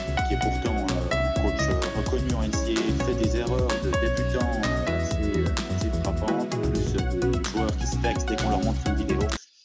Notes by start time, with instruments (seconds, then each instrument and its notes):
Already playing: string machine B2 C#3 F#3 C#4 F#4, analog polysynth B3 C#4 F#4 C#5, grand piano E5
0.07 fm bass C#2, shaker
0.17 grand piano F#5, kick, closed hi-hat, shaker
0.31 fm bass B1, shaker
0.41 fm bass B1, grand piano F#5, closed hi-hat, shaker
0.54 shaker
0.65 analog polysynth B3 C#4 F#4 C#5, kick, closed hi-hat, shaker
0.77 shaker
0.89 fm bass B1, analog polysynth B3 C#4 F#4 C#5, snare, clap, closed hi-hat, shaker
1.01 shaker
1.11 fm bass C2, grand piano E5, closed hi-hat, shaker
1.24 shaker
1.35 fm bass C#2, string machine G#2 E3 E4, analog polysynth G#3 C#4 E4 C#5, kick, closed hi-hat, shaker
1.48 shaker
1.59 fm bass C#2, grand piano D#5, closed hi-hat
1.71 kick, shaker
1.82 grand piano C#5, snare, clap, closed hi-hat, shaker
1.94 fm bass B1, shaker
2.06 kick, closed hi-hat, shaker
2.18 fm bass C#2, shaker
2.30 fm bass C#2, kick, closed hi-hat, shaker
2.42 shaker
2.53 analog polysynth G#3 C#4 E4 C#5, kick, closed hi-hat, shaker
2.65 shaker
2.76 analog polysynth G#3 C#4 E4 F#4, snare, clap, closed hi-hat, shaker
2.88 fm bass C#2, shaker
3.00 fm bass B1, string machine B2 F#3 F#4, analog polysynth B3 C#4 F#4 C#5, closed hi-hat, shaker
3.12 fm bass A#1, shaker
3.24 fm bass B1, kick, closed hi-hat, shaker
3.35 shaker
3.47 fm bass B1, closed hi-hat
3.59 kick, shaker
3.69 grand piano C#5, snare, clap, closed hi-hat, shaker
3.82 fm bass C#2, shaker
3.93 grand piano C#5, kick, closed hi-hat, shaker
4.06 fm bass B1, shaker
4.17 fm bass B1, closed hi-hat, shaker
4.29 shaker
4.41 analog polysynth B3 C#4 F#4 C#5, kick, closed hi-hat, shaker
4.53 shaker
4.63 fm bass B1, analog polysynth B3 C#4 F#4 A4, grand piano D#5, snare, clap, closed hi-hat, shaker
4.76 shaker
4.87 fm bass E2, string machine E3 G#3 B3, analog polysynth G#3 E4 F#4 B4, grand piano E5, closed hi-hat, shaker
4.99 shaker
5.11 fm bass E2, kick, closed hi-hat, shaker
5.23 shaker
5.34 fm bass E2, closed hi-hat
5.46 kick, shaker
5.58 snare, clap, closed hi-hat, shaker
5.70 fm bass F#2, shaker
5.81 kick, closed hi-hat, shaker
5.93 fm bass E2, shaker
6.05 fm bass E2, kick, closed hi-hat, high tom, shaker
6.17 shaker
6.28 analog polysynth G#3 E4 F#4 B4, closed hi-hat, mid tom, shaker
6.40 shaker
6.51 analog polysynth G#3 E4 F#4 G#4, closed hi-hat, mid tom, shaker
6.63 fm bass C#2, mid tom, shaker
6.75 fm bass A1, floor tom, open hi-hat, shaker
6.87 fm bass A#1, floor tom, shaker
6.98 fm bass B1, string machine B2 C#3 F#3 C#4 F#4, analog polysynth B3 F#4 C#5, synth pluck F#5, kick, closed hi-hat, shaker
7.10 shaker
7.22 fm bass B1, analog polysynth B3 F#4 B4, closed hi-hat, shaker
7.33 synth pluck E5, kick, closed hi-hat, shaker
7.45 snare, clap, closed hi-hat, shaker
7.57 fm bass C#2, synth pluck F#5, shaker
7.69 kick, closed hi-hat
7.81 fm bass B1, synth pluck G#5, shaker
7.92 fm bass B1, closed hi-hat, shaker
8.04 synth pluck G#5, shaker
8.15 analog polysynth B3 F#4 C#5, kick, closed hi-hat
8.27 synth pluck F#5, shaker
8.39 fm bass B1, synth pluck F#5, snare, clap, closed hi-hat, shaker
8.51 shaker
8.63 fm bass C2, open hi-hat
8.74 shaker
8.86 fm bass C#2, string machine G#2 E3 E4, analog polysynth G#3 E4 C#5, synth pluck F#5, kick, closed hi-hat, shaker
8.98 shaker
9.09 fm bass C#2, analog polysynth G#3 E4 C#5, closed hi-hat, shaker
9.21 synth pluck E5, kick, closed hi-hat, shaker
9.32 snare, clap, closed hi-hat, shaker